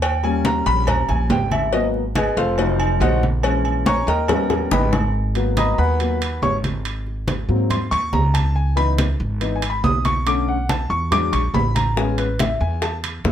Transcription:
Already playing: D#2
0.02 G5, cowbell, high conga, low agogo
0.23 G3 A#3 C#4 G#5, high conga, low agogo
0.45 A#5, cowbell, high conga, low timbale
0.66 A#1 B5, cowbell, high conga
0.87 A#5, cowbell, high conga, low conga, low agogo
1.09 A#1 G#5, high conga, low conga, low agogo
1.30 G#1 G5, cowbell, high conga, low timbale
1.51 E5, high conga, low agogo
1.72 F#3 A#3 B3 D#5, cowbell
1.94 high conga
2.15 G#4 B4 D#5 G#5, cowbell, high conga, low timbale, low agogo
2.37 F1 F4 A4 C5 F5, cowbell, high conga
2.58 F#3 A3 D#4, cowbell, high conga, low agogo
2.80 high conga, low agogo
3.00 A#1 F#4 C5 D#5 F#5, cowbell, high conga, low timbale, low agogo
3.23 high conga
3.43 E3 G#3 C#4, cowbell, high conga, low agogo
3.65 high conga, low agogo
3.86 C#5 G#5 A#5 C#6, cowbell, high conga, low timbale
4.07 D#2 A#4 D#5 G5 A#5, cowbell, high conga
4.28 G3 B3 C#4, cowbell, high bongo, high conga, low conga, low agogo
4.50 high bongo, high conga, low conga, low agogo
4.71 G#1 B4 D#5 G5 B5, cowbell, low bongo, high conga, low timbale
4.93 low bongo, high conga, low agogo
5.15 high conga
5.35 F#3 A#3 B3, high conga, high timbale
5.57 D#5 A#5 B5 D#6, high conga, high timbale, low timbale
5.74 A#5
5.78 D#2 B4 F#5 G#5 B5, high conga
6.00 F#3 A#3 B3, high conga, high timbale
6.21 high conga, high timbale
6.42 G#1 C#5 C#6, high conga, low timbale
6.64 high conga, high timbale
6.85 high conga, high timbale
7.07 high conga
7.28 high conga, high timbale, low timbale
7.49 G#2 F#3 A#3 C4, high conga
7.70 C6, high conga, low conga, high timbale
7.91 D#2 C#6, high conga, low conga, high timbale
8.13 C#2 A#5, high conga, low timbale
8.34 A5, high conga, high timbale
8.56 G#5, high conga
8.76 E3 B3 D#4 B5, high conga, high timbale
8.98 high conga, high timbale, low timbale
9.20 G#1, high conga
9.41 E3 B3 D#4, high conga, high timbale
9.56 G#5
9.62 high conga, high timbale
9.70 B5
9.84 B1 D#6, high conga, low timbale
10.05 C#6, high conga, high timbale
10.26 D3 A3 C#4 D6, high conga, high timbale
10.48 F#5, high conga
10.69 A5, high conga, high timbale, low timbale
10.90 E2 C#6, high conga
11.11 F#3 G#3 D4 D6, high conga, low conga, high timbale
11.33 A#1 C#6, high conga, high timbale
11.54 A1 B5, high conga, low timbale
11.75 A#5, high conga, high timbale
11.96 G#3 B3 C#4 G#5, high bongo, high conga
12.18 B4, high conga, high timbale
12.39 E5, high bongo, high conga, high timbale, low timbale
12.61 E2 G#5, high conga
12.82 A5, high bongo, high conga, high timbale
13.04 high conga, high timbale
13.24 F#2, high bongo, low bongo, high conga, low timbale

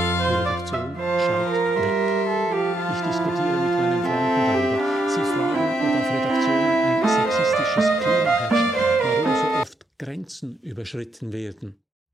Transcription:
Already playing: F2 F4 A4 F5
0.20 C5
0.46 D5
0.73 E5
0.99 F3 C5 F5 A5
1.39 A#5
1.50 A#4
1.76 G3 E5 C6
2.28 A4
2.52 F3 G4 F5 A5
2.77 F4
3.02 E4
3.28 F4 F5 A5
4.04 C4 A4 E5 G5
4.54 G4
4.79 D4 F5 B5
5.30 F4
5.54 C4 E4 E5 G5
5.79 D4
6.04 C4
6.29 E4 E5 G5
7.04 A3 A4 D#5 F5
7.28 C5 D#5 F5
7.53 D5 D#5 F5
7.77 A3 D#5 F5
8.01 C5 D#5 F5
8.26 D#5 F5
8.51 A#3 D5 F5
8.76 C5 D5 F5
9.01 A#4 D5 F5
9.25 C4 A4 D#5 F5
9.52 D#5 F5

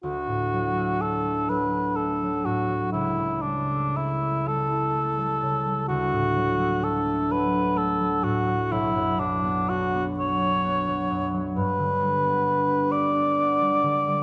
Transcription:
0.03 D2 F#4
0.27 A2
0.53 F#3
0.77 A3
1.00 D4 A4
1.25 A3
1.49 F#3 B4
1.73 D4
1.97 A3 A4
2.23 F#3
2.45 A2 F#4
2.70 F#3
2.92 C#2 E4
3.18 C#3
3.42 G3 D4
3.71 A3
3.96 E4
4.22 A3
4.46 G3 A4
4.71 E4
4.94 A3
5.19 G3
5.43 C#3
5.66 G3
5.88 D2 F#4
6.13 A2
6.36 F#3
6.59 A3
6.82 D4 A4
7.06 A3
7.29 F#3 B4
7.53 D4
7.77 A3 A4
8.01 F#3
8.23 A2 F#4
8.47 F#3
8.72 B1 E4
8.96 F#2
9.19 F#3 D4
9.43 B3
9.68 D4 F#4
9.94 B3
10.18 F#3 C#5
10.42 D4
10.64 B3
10.88 F#3
11.10 F#2
11.34 F#3
11.56 G2 B4
11.79 D3
12.00 G3
12.24 B3
12.46 D4
12.68 G4
12.92 B4 D5
13.15 D4
13.39 B3
13.61 G3
13.83 D3
14.08 G3

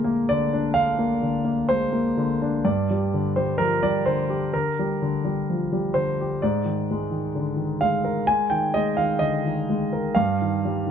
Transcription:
Already playing: A#2 D3 G#3 A#3 A#4
0.04 A#3
0.29 D3 D5
0.53 D4
0.74 D3 F5
0.98 A#3
1.23 D3
1.45 A#3
1.69 G#3 C5
1.92 A#3
2.17 D3
2.42 D4
2.65 G2 D5
2.91 G3
3.14 D3
3.36 G3 C5
3.58 F3 A#4
3.83 G3 D5
4.06 D3 C5
4.30 G4
4.54 D3 A#4
4.79 G3
5.02 D3
5.25 G3
5.50 F3
5.72 G3
5.94 D3 C5
6.21 G4
6.42 G#2 D5
6.65 D#3
6.91 G#3
7.11 D#3
7.35 D3
7.56 D#3
7.81 G#3 F5
8.04 A#4
8.27 G#3 G#5
8.50 D#3 G5
8.74 G#3 D#5
8.97 D#3 F5
9.19 D3 D#5
9.45 D#3
9.69 G#3
9.93 A#4
10.15 G2 F5
10.42 D#3
10.65 G3
10.87 D#3

